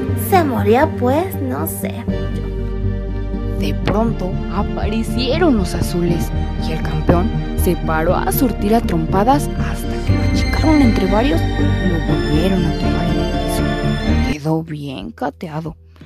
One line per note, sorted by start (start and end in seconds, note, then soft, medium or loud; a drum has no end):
0.00 1.85 G3 medium
0.00 2.07 G3 medium
0.00 2.07 A#3 medium
0.00 1.85 G4 medium
0.00 2.08 G4 medium
0.00 1.84 A#4 medium
0.08 0.23 G2 medium
0.08 1.85 G2 soft
0.08 0.23 G3 medium
0.08 1.84 A#3 medium
0.08 1.83 G4 medium
0.08 2.07 D5 medium
0.08 1.85 D5 soft
0.33 0.48 G3 medium
0.33 0.48 D4 soft
0.58 0.73 G2 medium
0.58 0.73 A#3 medium
0.83 0.98 G2 soft
0.83 0.99 G4 soft
1.08 1.24 G2 medium
1.08 1.24 G3 medium
1.33 1.48 G2 medium
1.33 1.49 G4 soft
1.58 1.73 G2 soft
1.58 1.74 G4 medium
1.83 1.98 G3 medium
2.08 2.32 G1 soft
2.08 4.10 G1 soft
2.08 2.23 G2 loud
2.08 2.32 G2 medium
2.08 2.32 G3 soft
2.08 4.04 G3 medium
2.08 2.24 G3 medium
2.08 4.05 A#3 medium
2.08 2.32 G4 soft
2.08 4.05 G4 medium
2.08 2.32 A#4 soft
2.08 6.04 D5 medium
2.08 2.32 D5 soft
2.33 2.41 G1 soft
2.33 2.41 G2 soft
2.33 2.49 G3 soft
2.33 2.58 G3 soft
2.33 2.48 D4 soft
2.33 2.57 G4 soft
2.33 2.57 A#4 soft
2.33 2.57 D5 soft
2.58 2.67 G1 soft
2.58 2.73 G2 soft
2.58 2.66 G2 soft
2.58 2.83 G3 soft
2.58 2.74 A#3 soft
2.58 2.83 G4 soft
2.58 2.81 A#4 soft
2.58 2.82 D5 soft
2.83 2.91 G1 soft
2.83 2.98 G2 medium
2.83 2.92 G2 soft
2.83 2.98 G3 medium
2.83 3.08 G3 soft
2.83 3.08 G4 soft
2.83 3.07 A#4 soft
2.83 3.07 D5 soft
3.08 3.16 G1 soft
3.08 3.17 G2 soft
3.08 3.23 G3 soft
3.08 3.33 G3 soft
3.08 3.24 D4 soft
3.08 3.33 G4 soft
3.08 3.32 A#4 soft
3.08 3.31 D5 soft
3.32 3.42 G1 soft
3.32 3.42 G2 soft
3.32 3.48 G3 medium
3.32 3.58 G3 soft
3.32 3.49 D4 soft
3.32 3.58 G4 soft
3.32 3.57 A#4 soft
3.32 3.57 D5 soft
3.58 3.67 G1 soft
3.58 3.73 G2 medium
3.58 3.67 G2 soft
3.58 3.74 G3 medium
3.58 3.83 G3 soft
3.58 3.83 G4 soft
3.58 3.82 A#4 soft
3.58 3.82 D5 soft
3.83 3.92 G1 soft
3.83 3.92 G2 soft
3.83 3.98 G3 soft
3.83 4.08 G3 soft
3.83 3.98 D4 medium
3.83 4.08 G4 soft
3.83 4.08 A#4 soft
3.83 4.08 D5 soft
4.07 6.10 D1 soft
4.07 4.23 D2 medium
4.07 4.16 D2 soft
4.07 4.23 D3 medium
4.07 6.09 F3 medium
4.07 4.32 A3 soft
4.07 6.08 A3 medium
4.07 4.32 F4 soft
4.07 4.31 A4 soft
4.07 6.09 A4 medium
4.07 4.32 F5 soft
4.33 4.41 D2 soft
4.33 4.48 D3 soft
4.33 4.48 A3 soft
4.33 4.57 A3 soft
4.33 4.57 F4 soft
4.33 4.57 A4 soft
4.33 4.57 F5 soft
4.57 4.73 D2 medium
4.57 4.66 D2 soft
4.57 4.73 F3 soft
4.57 4.81 A3 soft
4.57 4.82 F4 soft
4.57 4.83 A4 soft
4.57 4.82 F5 soft
4.83 4.98 D2 medium
4.83 4.91 D2 soft
4.83 4.98 D3 medium
4.83 5.08 A3 soft
4.83 5.08 F4 soft
4.83 5.07 A4 soft
4.83 5.07 F5 soft
5.08 5.16 D2 soft
5.08 5.23 D3 soft
5.08 5.23 A3 soft
5.08 5.32 A3 soft
5.08 5.32 F4 soft
5.08 5.32 A4 soft
5.08 5.32 F5 soft
5.33 5.41 D2 soft
5.33 5.42 D2 soft
5.33 5.48 D3 medium
5.33 5.48 A3 medium
5.33 5.57 A3 soft
5.33 5.57 F4 soft
5.33 5.57 A4 soft
5.33 5.57 F5 soft
5.58 5.73 D2 medium
5.58 5.66 D2 soft
5.58 5.67 D2 soft
5.58 5.73 D3 medium
5.58 5.82 A3 soft
5.58 5.82 F4 soft
5.58 5.83 A4 soft
5.58 5.82 F5 soft
5.83 5.91 D2 soft
5.83 5.92 D2 medium
5.83 5.98 D3 soft
5.83 6.08 A3 soft
5.83 5.98 A3 medium
5.83 6.08 F4 soft
5.83 6.08 A4 soft
5.83 6.08 F5 soft
6.08 8.10 D#1 medium
6.08 6.23 D#2 medium
6.08 6.16 D#2 medium
6.08 6.17 D#2 medium
6.08 6.23 D#3 medium
6.08 8.09 D#3 medium
6.08 6.33 A#3 soft
6.08 10.09 A#3 medium
6.08 6.33 D#4 soft
6.08 8.08 G4 medium
6.08 6.33 G4 medium
6.08 8.09 D#5 medium
6.08 6.33 G5 soft
6.33 6.41 D#2 medium
6.33 6.42 D#2 medium
6.33 6.48 D#3 medium
6.33 6.48 A#3 soft
6.33 6.57 A#3 soft
6.33 6.57 D#4 soft
6.33 6.58 G4 soft
6.33 6.58 G5 soft
6.58 6.73 D#2 medium
6.58 6.66 D#2 medium
6.58 6.67 D#2 medium
6.58 6.73 G3 medium
6.58 6.83 A#3 medium
6.58 6.82 D#4 soft
6.58 6.83 G4 medium
6.58 6.83 G5 medium
6.83 6.98 D#2 medium
6.83 6.92 D#2 medium
6.83 6.92 D#2 soft
6.83 6.98 D#3 medium
6.83 7.07 A#3 soft
6.83 7.07 D#4 soft
6.83 7.08 G4 soft
6.83 7.08 G5 soft
7.08 7.16 D#2 medium
7.08 7.17 D#2 medium
7.08 7.23 D#3 medium
7.08 7.33 A#3 medium
7.08 7.24 A#3 medium
7.08 7.33 D#4 medium
7.08 7.33 G4 medium
7.08 7.33 G5 soft
7.33 7.42 D#2 medium
7.33 7.48 D#3 medium
7.33 7.49 A#3 medium
7.33 7.57 A#3 soft
7.33 7.57 D#4 soft
7.33 7.58 G4 soft
7.33 7.58 G5 soft
7.58 7.73 D#2 medium
7.58 7.67 D#2 soft
7.58 7.67 D#2 medium
7.58 7.74 D#3 medium
7.58 7.83 A#3 soft
7.58 7.83 D#4 soft
7.58 7.83 G4 soft
7.58 7.83 G5 soft
7.83 7.92 D#2 soft
7.83 7.98 D#3 soft
7.83 7.99 A#3 medium
7.83 8.07 A#3 soft
7.83 8.08 D#4 soft
7.83 8.08 G4 soft
7.83 8.08 G5 soft
8.08 10.08 D1 medium
8.08 8.23 D2 medium
8.08 8.17 D2 soft
8.08 10.09 F3 medium
8.08 8.32 A#3 soft
8.08 8.24 A#3 medium
8.08 8.32 F4 soft
8.08 10.09 F4 medium
8.08 8.33 A#4 soft
8.08 10.08 D5 medium
8.08 8.33 F5 soft
8.08 reverse cymbal soft
8.33 8.42 D2 soft
8.33 8.48 D3 medium
8.33 8.58 A#3 soft
8.33 8.58 F4 soft
8.33 8.49 F4 soft
8.33 8.57 A#4 soft
8.33 8.57 F5 soft
8.58 8.67 D2 soft
8.58 8.74 D2 medium
8.58 8.67 D2 soft
8.58 8.82 A#3 soft
8.58 8.74 D4 medium
8.58 8.82 F4 soft
8.58 8.83 A#4 soft
8.58 8.83 F5 soft
8.84 8.99 D2 medium
8.84 8.92 D2 soft
8.84 9.08 A#3 soft
8.84 8.99 A#3 medium
8.84 9.08 F4 soft
8.84 9.07 A#4 soft
8.84 9.07 F5 soft
9.08 9.17 D2 soft
9.08 9.24 D3 medium
9.08 9.33 A#3 soft
9.08 9.33 F4 soft
9.08 9.24 F4 soft
9.08 9.33 A#4 soft
9.08 9.33 F5 soft
9.33 9.42 D2 soft
9.33 9.49 D3 medium
9.33 10.05 G3 medium
9.33 9.57 A#3 soft
9.33 9.49 F4 medium
9.33 9.58 F4 soft
9.33 9.58 A#4 soft
9.33 9.58 F5 soft
9.33 10.04 G6 medium
9.58 9.73 D2 medium
9.58 9.67 D2 soft
9.58 9.83 A#3 soft
9.58 9.74 A#3 medium
9.58 9.83 F4 soft
9.58 9.83 A#4 soft
9.58 9.83 F5 soft
9.84 9.92 D2 soft
9.84 9.99 D3 soft
9.84 10.07 A#3 soft
9.84 10.08 F4 soft
9.84 9.99 F4 medium
9.84 10.08 A#4 soft
9.84 10.08 F5 soft
10.08 12.10 G1 medium
10.08 10.23 G2 medium
10.08 10.17 G2 medium
10.08 12.04 D3 medium
10.08 12.05 D3 medium
10.08 12.04 G3 medium
10.08 10.24 G3 medium
10.08 10.32 A#3 medium
10.08 11.08 C4 medium
10.08 10.32 D4 medium
10.08 14.05 D4 medium
10.08 12.05 G4 medium
10.08 14.05 D5 medium
10.08 12.05 G5 medium
10.08 11.08 C7 loud
10.08 sub drop medium
10.33 10.48 G2 medium
10.33 10.42 G2 medium
10.33 10.49 A#3 medium
10.33 10.42 A#3 soft
10.33 10.42 D4 medium
10.58 10.73 G2 medium
10.84 10.92 G2 medium
10.84 10.99 G2 loud
10.84 10.99 G3 medium
10.84 11.07 A#3 medium
10.84 11.07 D4 medium
11.08 11.16 G2 soft
11.08 11.24 G2 medium
11.08 12.09 A#3 medium
11.08 11.17 A#3 soft
11.08 11.24 A#3 medium
11.08 11.17 D4 soft
11.08 12.09 A#6 medium
11.34 11.49 G2 medium
11.34 11.42 G2 soft
11.34 11.42 A#3 medium
11.34 11.49 G4 medium
11.59 11.74 G2 medium
11.59 11.67 G2 medium
11.59 11.74 G3 loud
11.59 11.82 A#3 medium
11.59 11.82 D4 medium
11.83 11.92 G2 medium
11.83 11.99 G3 medium
11.83 11.93 A#3 medium
11.83 11.98 D4 medium
11.83 11.92 D4 medium
12.08 14.10 D1 medium
12.08 12.23 D2 loud
12.08 12.17 D2 medium
12.08 12.24 D3 medium
12.08 14.04 F3 medium
12.08 14.09 F3 medium
12.08 12.57 A3 medium
12.08 14.04 A3 medium
12.08 12.32 D4 medium
12.08 14.04 F4 medium
12.08 12.32 F4 medium
12.08 14.04 A4 medium
12.08 14.09 A4 medium
12.08 14.08 F5 medium
12.08 12.57 A6 medium
12.33 12.48 D2 medium
12.33 12.42 D2 medium
12.33 12.48 F3 medium
12.33 12.42 D4 medium
12.33 12.42 F4 soft
12.58 12.73 D2 medium
12.58 12.75 G3 medium
12.58 12.75 G6 medium
12.75 12.92 F3 medium
12.75 12.92 F6 medium
12.83 12.98 D2 loud
12.83 12.91 D2 medium
12.83 12.98 D3 medium
12.83 13.07 D4 medium
12.83 13.06 F4 medium
12.92 13.08 A3 medium
12.92 13.08 A6 medium
13.08 13.16 D2 medium
13.08 13.23 D2 medium
13.08 13.23 F3 medium
13.08 13.33 G3 medium
13.08 13.17 D4 medium
13.08 13.17 F4 soft
13.08 13.34 G6 medium
13.33 13.41 D2 soft
13.33 13.49 D2 medium
13.33 14.09 A3 medium
13.33 13.48 D4 medium
13.33 13.42 D4 medium
13.33 14.09 A6 medium
13.58 13.66 D2 medium
13.58 13.74 D2 medium
13.58 13.73 D3 loud
13.58 13.82 D4 medium
13.58 13.82 F4 medium
13.83 13.91 D2 medium
13.83 13.98 D3 medium
13.83 13.98 A3 medium
13.83 13.92 D4 medium
13.83 13.91 F4 medium
14.08 14.33 D#1 medium
14.08 14.16 D#2 medium
14.08 14.23 D#2 medium
14.08 14.33 A#2 medium
14.08 14.33 D#3 medium
14.08 14.23 D#3 medium
14.08 14.33 G3 medium
14.08 14.32 A#3 medium
14.08 14.33 C4 medium
14.08 14.32 D#4 medium
14.08 14.33 G4 medium
14.08 14.33 G5 medium
14.08 14.33 C7 loud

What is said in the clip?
se moría pues, no sé, yo. De pronto aparecieron los azules y el campeón se paró a surtir a trompadas hasta que lo achicaron entre varios y lo volvieron a tumbar en el piso. Quedó bien cateado.